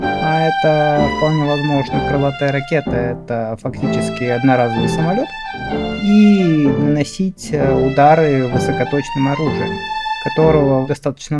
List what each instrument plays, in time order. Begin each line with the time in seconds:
0.02 grand piano G1 G2 D3 G3 B3 F4, double bass G1, violin section G5
0.96 double bass D2, grand piano D2 D3 G3 B3 F4, violin section B5
1.45 violin section A5
1.67 double bass A#1
1.75 grand piano A1
1.80 grand piano A#1
1.87 grand piano B1, double bass C2
1.92 grand piano C2 C3 F3 A3 C4 A4, violin section G5
2.16 violin section F5
2.86 double bass C2, grand piano C2 C3 E3 G3 C4 G4
3.59 double bass G1
3.65 grand piano F#1
3.70 grand piano G1
3.76 grand piano G#1
3.82 grand piano A1 A2 E3 A3 C4 G4, double bass A1, violin section E5
4.30 violin section G5
4.76 grand piano E1 E2 E3 A3 C4 G4, double bass E1, violin section A5
5.00 violin section G5
5.24 violin section A5
5.48 double bass C2, violin section G5
5.54 grand piano B1
5.60 grand piano C2
5.66 grand piano C#2
5.71 double bass D2, grand piano D2 D3 F3 A3 D4 A4, violin section F5
6.42 violin section D5
6.65 grand piano A1 A2 F3 A3 D4 A4, double bass A1
7.36 double bass A#1
7.43 grand piano A1
7.48 grand piano A#1
7.54 grand piano B1
7.58 double bass C2, grand piano C2 C3 E3 C4 D4 G4, violin section E5
8.51 double bass G1, grand piano G1 G2 E3 C4 D4 G4, violin section G5
8.87 violin section A5
9.00 violin section A#5
9.34 violin section C6
9.46 double bass F2, grand piano F2 F3 A3 C4 G4, violin section A5
10.41 grand piano C2 C3 F3 A3 C4 G4, double bass C2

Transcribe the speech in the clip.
а это вполне возможно крылатая ракета, это фактически одноразовый самолет, и наносить э, удары высокоточным оружием, которого достаточно